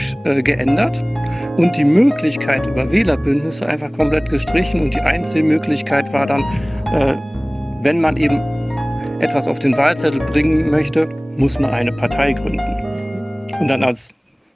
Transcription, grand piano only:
Already playing: G#5
0.68 F5
1.15 G#5
1.63 F5
2.11 D#5
2.58 C#5
4.00 D#5
4.47 F5
4.95 F5
5.90 G5
6.38 A#5
6.86 G#5
8.22 E5
8.29 F5
8.70 A#5
8.77 G#5
9.25 F5
9.73 D#5
10.20 C#5
11.56 D5
11.63 D#5
12.11 F5
12.58 F5
13.53 G5

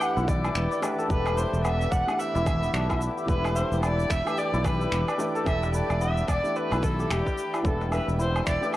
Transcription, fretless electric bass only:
0.17 B1
0.55 E1
1.10 E1
1.53 E1
1.92 E1
2.35 E1
2.73 B1
3.28 E1
3.72 E1
4.10 E1
4.54 B1
4.92 E1
5.47 E1
5.90 E1
6.28 E1
6.72 B1
7.10 E1
7.65 E1
8.08 E1
8.47 E1

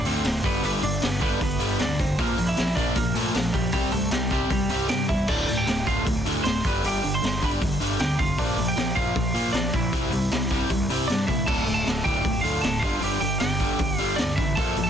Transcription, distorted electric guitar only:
0.05 D2 A2 D3
0.24 D2 A2
0.43 G2 D3 G3
0.63 G2 D3 G3
0.83 G2 D3
1.02 G2 D3
1.20 G2 D3 G3
1.40 G2 D3
1.59 G2 D3 G3
1.80 G2 D3
2.00 G2 D3
2.19 A#2 F3 A#3
2.38 A#2 F3
2.57 A#2 F3
2.78 A#2 F3 A#3
2.96 A#2 F3
3.16 A#2 F3 A#3
3.35 A#2 F3
3.55 A#2 F3
3.73 C3 G3 C4
3.94 C3 G3
4.13 C3 G3
4.32 C3 G3 C4
4.51 C3 G3
4.70 C3 G3 C4
4.89 C3 G3
5.09 C3 G3
5.28 D2 A2 D3
5.48 D2 A2
5.67 D2 A2
5.87 D2 A2 D3
6.06 D2 A2
6.25 D2 A2 D3
6.45 D2 A2
6.65 G2 D3 G3
6.84 G2 D3 G3
7.04 G2 D3
7.22 G2 D3
7.42 G2 D3 G3
7.61 G2 D3
7.80 G2 D3 G3
8.00 G2 D3
8.18 G2 D3
8.38 A#2 F3 A#3
8.57 A#2 F3
8.76 A#2 F3
8.95 A#2 F3 A#3
9.15 A#2 F3
9.34 A#2 F3 A#3
9.54 A#2 F3
9.73 A#2 F3
9.92 C3 G3 C4
10.12 C3 G3
10.32 C3 G3
10.51 C3 G3 C4
10.71 C3 G3
10.89 C3 G3 C4
11.10 C3 G3
11.28 C3 G3
11.46 D2 A2 D3
11.65 D2 A2
11.84 D2 A2
12.04 D2 A2 D3
12.24 D2 A2
12.43 D2 A2 D3
12.62 D2 A2
12.82 G2 D3 G3
13.01 G2 D3 G3
13.20 G2 D3
13.40 G2 D3
13.60 G2 D3 G3
13.79 G2 D3
13.99 G2 D3 G3
14.18 G2 D3
14.38 G2 D3
14.57 A#2 F3 A#3
14.78 A#2 F3

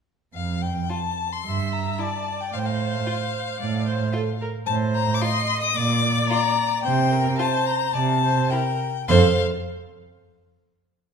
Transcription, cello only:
0.35 F2
1.45 G2
2.53 A2
3.61 A2
4.67 A2
5.76 A#2
6.85 C3
7.95 C3
9.09 F2

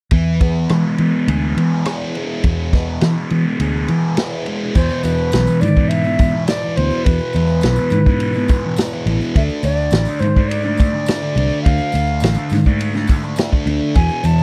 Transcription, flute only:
4.75 C5
5.03 B4
5.61 D5
5.89 E5
6.47 D5
6.77 C5
7.04 B4
9.36 E5
9.64 D5
10.20 C5
10.49 D5
11.63 F5
13.95 G#5
14.26 A5

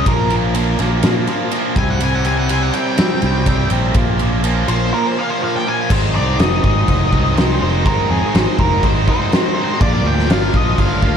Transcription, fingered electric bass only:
0.06 A#1
0.79 A#1
1.04 A#2
1.76 C2
3.23 C2
3.71 A#1
3.95 A#1
4.68 A#1
5.90 G#1
6.15 C2
6.39 F1
6.64 G#1
6.88 F1
7.13 C2
7.62 F1
7.86 G#1
8.10 F2
8.34 G#1
8.59 F1
8.83 G#1
9.81 A#1
10.04 D2
10.29 G1
10.54 A#1
10.78 G1
11.03 D2

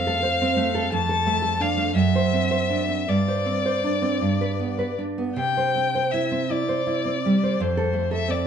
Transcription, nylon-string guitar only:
Already playing: F2 C4
0.07 A4
0.23 C5
0.41 C4
0.56 A3
0.75 A4
0.92 F2
1.09 A4
1.27 A3
1.42 A4
1.60 D4
1.77 A3
1.95 F#2
2.16 C5
2.33 C4
2.51 C5
2.70 D4
2.88 C4
3.08 G2
3.28 C5
3.46 C4
3.66 C5
3.84 D4
4.02 C4
4.21 G2
4.41 B4
4.59 B3
4.79 B4
4.99 D4
5.18 B3
5.36 C3
5.57 C5
5.76 C4
5.95 C5
6.14 E4
6.31 C4
6.50 E4
6.69 C5
6.87 E4
7.05 C4
7.25 G3
7.43 C5
7.60 F2
7.77 A4
7.93 A3
8.11 A4
8.28 C4

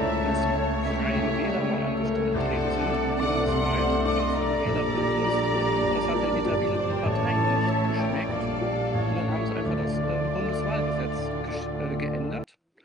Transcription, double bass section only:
Already playing: C#2
2.33 C2
4.64 A#1
6.45 G1
7.06 A1
8.30 A#1
8.95 A1
9.64 D2

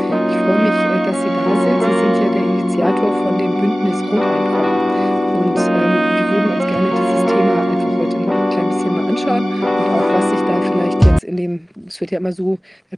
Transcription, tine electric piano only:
Already playing: G3 B3 D4 E4 F#4
0.09 F#3 A#3 C#4
0.14 F4
1.46 F#3 A#3 C#4
1.50 F4
1.79 F#3 A#3 C#4
1.84 F4
2.82 G3 B3 D4
2.86 F#4
4.17 G3 B3 D4
4.21 F#4
4.53 G3 B3 D4
4.57 E4
4.64 F#4
5.55 F#3 A#3 C#4
5.59 F4
6.91 F#3 A#3 C#4
6.96 F4
7.25 F#3 A#3 C#4
7.29 F4
8.27 G3 B3 D4
8.32 F#4
9.62 G3 B3 D4
9.67 F#4
9.98 G3 B3 D4
10.03 E4
10.09 F#4
11.00 F#3 A#3 C#4
11.05 F4

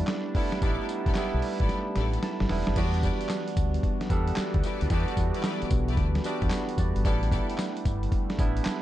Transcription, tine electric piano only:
Already playing: G3 B3 D4 E4
0.35 G3 B3 D4 E4
0.62 G3 B3 D4 D#4
0.70 E4
1.16 G3 B3 D4 E4
2.24 A5
2.50 G3 B3 D4 E4
2.77 F#3 B3 D4 F#4
2.83 G3
4.10 G3 B3 D4 A4
4.91 G3 B3 D4 F#4
6.25 G3 B3 D4 F#4
6.52 B5
6.79 D5
7.05 G3 B3 D4 E4
8.39 G3 B3 D4 E4

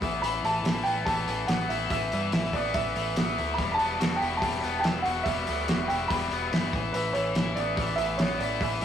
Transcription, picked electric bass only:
0.01 A1
0.23 A1
0.43 A1
0.63 A1
0.85 A1
1.06 A1
1.27 A1
1.48 A1
1.69 A1
1.89 A1
2.13 G2
2.33 A1
2.53 A1
2.74 A1
2.95 A1
3.17 A1
3.39 D2
3.58 E1
3.80 E1
4.00 E1
4.21 E1
4.42 E1
4.64 E1
4.84 E1
5.06 E1
5.26 E1
5.49 D2
5.69 E1
5.90 E1
6.10 E1
6.31 E1
6.52 G1
6.73 A1
6.94 A1
7.15 A1
7.36 A1
7.56 A1
7.77 A1
7.97 A1
8.18 A1
8.40 A1
8.61 A1

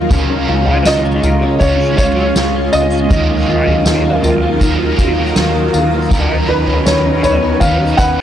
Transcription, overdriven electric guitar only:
0.09 C#3 G#3 C#4 F4
0.15 C#5
1.59 G#3 C#4 F4 C#5
1.97 C#4 F4 C#5
3.09 D#3 F#3 D#4 F4
3.14 A#4
4.60 F#3 D#4 F4 A#4
4.97 D#4 F4 A#4
6.09 D#3 F#3 C#4
6.13 D#4 B4
7.61 F#3 C#4 D#4 B4
7.98 C#4 D#4 B4

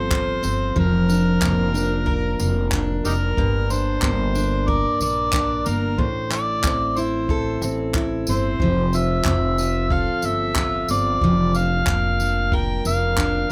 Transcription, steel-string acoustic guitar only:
Already playing: F3 C4 F4 A4
0.10 F4
0.43 C4
0.76 F3
1.09 D4
1.42 A#3
1.74 D4
2.06 A#4
2.39 A#3
2.73 D4
3.05 A#3
3.38 G2
3.71 D4
4.03 A#3
4.35 D4
4.68 A#4
5.02 A#3
5.34 D4
5.66 A#3
5.98 A2
6.31 E4
6.65 C4
6.97 E4
7.30 A4
7.63 C4
7.96 E4
8.29 C4
8.62 F3
8.94 F4
9.27 C4
9.59 F4
9.91 A4
10.25 C4
10.58 F4
10.90 C4
11.24 F3
11.56 D4
11.89 A#3
12.21 D4
12.53 A#4
12.86 A#3
13.17 D4

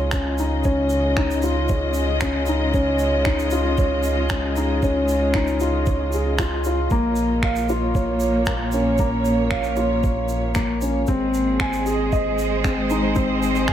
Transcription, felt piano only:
Already playing: C#4 D#4 F4 C#5
0.13 C#4
0.39 D#4
0.65 C#4
1.18 D#4
1.44 F4
1.70 C#5
2.22 C#4
2.49 D#4
2.74 C#4
3.26 D#4
3.52 F4
3.78 C#5
4.31 C#4
4.57 D#4
4.83 C#4
5.35 D#4
5.61 F4
5.87 C#5
6.14 G#4
6.39 F4
6.66 F4
6.92 A#3
7.44 F5
7.70 F4
7.95 C#5
8.47 A#3
8.73 C#4
8.99 A#3
9.51 F5
9.77 F4
10.03 C#5
10.55 A#3
10.82 C#4
11.08 C4
11.61 G#5
11.86 G#4
12.13 D#5
12.65 C4
12.91 D#4
13.16 C4
13.68 G#5

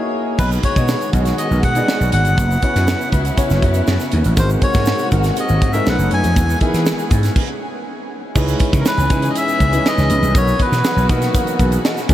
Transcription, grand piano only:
Already playing: A#3 E4 F#4 G#4 D#5
0.39 B3 D#4 F#4 G#4 D#5
0.76 B3 D#4 F#4 G#4 D#5
1.14 B3 D#4 F#4 G#4 D#5
1.76 B3 D#4 F#4 G#4 D5
1.83 D#5
2.62 B3 C#4 E4 F#4 C#5
3.37 B3 C#4 E4 F#4 C#5
4.36 G#3 C4 D#4 F#4 A#4
4.74 G#3 C4 D#4 F#4 A#4
5.12 G#3 C4 D#4 F#4 A#4
5.74 G#3 C4 D#4 F#4 A#4
5.85 A3 C#4 F#4 B4
5.92 D#4
6.60 G#3 B3 D#4 E4 A#4
6.67 B4
8.35 G#3 C#4 D#4 E4 B4
9.09 G#3 C#4 D#4 E4 B4
9.71 G#3 C#4 D#4 E4 B4
10.34 B3 D#4 F#4 A#4 B4
11.09 A#3 B3 D#4 F#4 A#4
11.17 B4
11.34 F#4 A#4
11.59 G#4 B4
11.85 B4 D#5
12.09 G#3 C#4 D#4 E4 B4

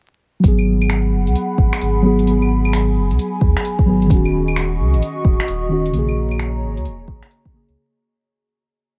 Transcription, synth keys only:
0.40 F#3 B3
0.48 G#4
2.02 F#3 B3
2.06 G#4
2.23 F#3 B3
2.31 G#4
3.86 F#3 B3 G#4
4.06 D#3
4.11 C#4 F#4
5.69 D#3 C#4 F#4
5.90 C#3 A#3
5.98 G#4
7.52 C#3 A#3 G#4

